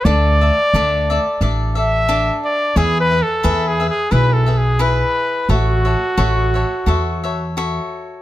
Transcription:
X:1
M:4/4
L:1/8
Q:1/4=88
K:A
V:1 name="Cavaquinho"
[DAde] [Ade] [DAde] [Ade] [DAde] [Ade] [DAde]2 | [EGBe] [GBe] [EGBe] [GBe] [EGBe] [GBe] [EGBe]2 | [FAce] [Ace] [FAce] [Ace] [FAce] [Ace] [FAce]2 |]
V:2 name="Trumpet"
d4 z e2 d | (3G B A- (3A G G (3B A G B2 | F6 z2 |]
V:3 name="Upright bass" clef=bass
D,,2 D,,2 A,,,4 | E,,2 E,,2 B,,,4 | A,,,2 A,,,2 E,,4 |]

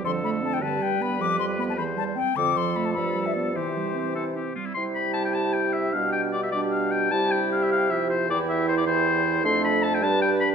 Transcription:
X:1
M:6/8
L:1/16
Q:3/8=102
K:C
V:1 name="Flute"
c'2 b2 a g a2 g2 b2 | d'2 c'2 b a b2 a2 g2 | d'2 c'2 b a b3 e d2 | c8- c2 z2 |
G12 | G6 G6 | G12 | G6 G6 |
A6 B6 |]
V:2 name="Oboe"
A6 B6- | B6 c4 z2 | A12 | G6 A2 G2 F E |
c'2 b2 a g a2 g2 e2 | f2 g2 d e d2 f2 g2 | a2 g2 f e f2 e2 c2 | d2 e2 c d c6 |
c'2 b2 a g a2 g2 b2 |]
V:3 name="Clarinet"
F,2 A,2 C2 D,2 G,2 B,2 | F,2 G,2 B,2 E,2 G,2 C2 | D,2 F,2 A,2 F,2 G,2 B,2 | E,2 G,2 C2 E2 C2 G,2 |
E12 | D6 D6 | E12 | E6 E6 |
D6 D6 |]
V:4 name="French horn" clef=bass
D,6 G,6- | G,8- G,2 z2 | F,12 | E,8- E,2 z2 |
G,12 | G,6 G,6 | G,8 F,4 | E,6 E,6 |
A,6 G,6 |]
V:5 name="Bassoon" clef=bass
F,,6 G,,6 | F,,6 E,,4 z2 | F,,6 G,,6 | C,8- C,2 z2 |
C,12 | B,,12 | C,12 | E,,12 |
F,,6 G,,6 |]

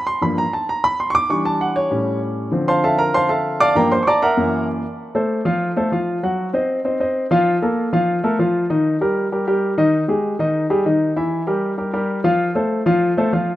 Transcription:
X:1
M:4/4
L:1/8
Q:1/4=194
K:F
V:1 name="Grand piano"
c' =b _b a b =b c' [_d'=d'] | _d' a _g _d3 z2 | z [cfac'] [Aefa] [Bb] [cfac'] [Aefa]2 [dfad'] | [Bfgb] [cc'] [dab_d'=d'] [Be_gb]3 z2 |
z [A,Ac]2 [F,Ff]2 [A,Ac] [F,Ff]2 | [_G,_G_g]2 [Cc_e]2 [Cce] [Cce]2 [F,Ff]- | [F,Ff] [B,AB]2 [F,Ff]2 [A,AB] [F,Ff]2 | [_E,_E_e]2 [G,GB]2 [G,GB] [G,GB]2 [E,Ee]- |
[_E,_E_e] [_A,G_A]2 [E,Ee]2 [G,GA] [E,Ee]2 | [E,Ee]2 [G,GB]2 [G,GB] [G,GB]2 [F,Ff]- | [F,Ff] [A,Ac]2 [F,Ff]2 [A,Ac] [F,Ff]2 |]
V:2 name="Grand piano" clef=bass
z [G,,F,B,] z6 | [E,G,D]4 [A,,G,^C]4 | [D,F,C]8 | [G,,F,B,] z3 [_G,,_F,B,]3 z |
z8 | z8 | z8 | z8 |
z8 | z8 | z8 |]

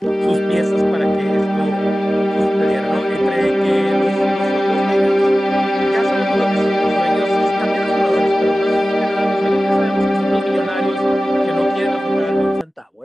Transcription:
X:1
M:4/4
L:1/8
Q:"Swing 16ths" 1/4=76
K:Eblyd
V:1 name="Synth texture"
d8- | d8- | d8- | d8 |]
V:2 name="String section"
[G,G]8- | [G,G]8- | [G,G]8- | [G,G]8 |]
V:3 name="Tonewheel organ"
[G,B,EG]3 [G,B,EG]4- [G,B,EG] | [G,CDG]3 [G,CDG]4- [G,CDG] | [G,B,EG]3 [G,B,EG]4- [G,B,EG] | [G,CDG]3 [G,CDG]4 [G,CDG] |]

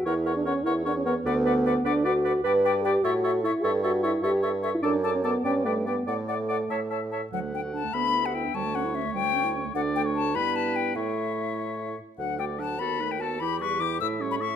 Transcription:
X:1
M:6/8
L:1/16
Q:3/8=100
K:Bm
V:1 name="Flute"
f2 f2 f2 f2 f2 f2 | f2 f2 f2 f2 f2 f2 | [K:D] g2 g2 g2 e2 e2 e2 | e2 e2 e2 e2 e2 e2 |
a2 a2 a2 g2 g2 g2 | f2 f2 f2 a2 a2 a2 | f2 g2 a2 b3 f g2 | a2 f2 e2 g6 |
f2 g2 a2 b2 a2 g2 | e8- e2 z2 | f2 g2 a2 b3 g a2 | b2 c'2 d'2 e'3 b c'2 |]
V:2 name="Oboe"
c2 c2 c2 c2 c2 c2 | d2 d2 d2 d2 d2 d2 | [K:D] d2 d2 d2 c2 c2 c2 | c2 c2 c2 c2 c2 c2 |
d2 d2 d2 d2 d2 d2 | d2 d2 d2 e2 e2 e2 | f6 e6 | c12 |
d3 c3 B6 | c8- c2 z2 | f2 d2 f2 A2 B2 A2 | G2 B2 G2 e2 c2 e2 |]
V:3 name="Clarinet"
^A2 A2 A2 A2 A2 A2 | B2 B2 B2 B2 B2 B2 | [K:D] B2 B2 B2 A2 A2 A2 | A2 A2 A2 A2 A2 A2 |
A2 A2 A2 B2 B2 B2 | d2 d2 d2 c2 c2 c2 | F, A, D F D A, B, D E G E D | G, A, C E C A, G, A, C E C A, |
D6 E6 | E8- E2 z2 | D2 F2 D2 F2 ^D2 F2 | E2 G2 E2 E2 C2 E2 |]
V:4 name="French horn"
E3 D C2 E2 D C B,2 | B,6 D2 F4 | [K:D] B4 G2 F4 E2 | A2 F2 E2 G2 z3 E |
D3 C B,2 C2 A,2 B,2 | A,8- A,2 z2 | A,6 B,6 | A,12 |
A,6 B,6 | A,8- A,2 z2 | F,2 A,2 F,2 B,2 A,2 B,2 | E,2 G,2 E,2 A,2 G,2 A,2 |]
V:5 name="Bassoon" clef=bass
E,,6 E,,6 | D,,6 D,,6 | [K:D] G,,6 A,,6 | G,,6 G,,6 |
F,,6 G,,6 | A,,6 A,,6 | D,,6 D,,6 | D,,6 D,,6 |
D,,6 G,,6 | A,,8- A,,2 z2 | D,,6 ^D,,6 | E,,6 A,,6 |]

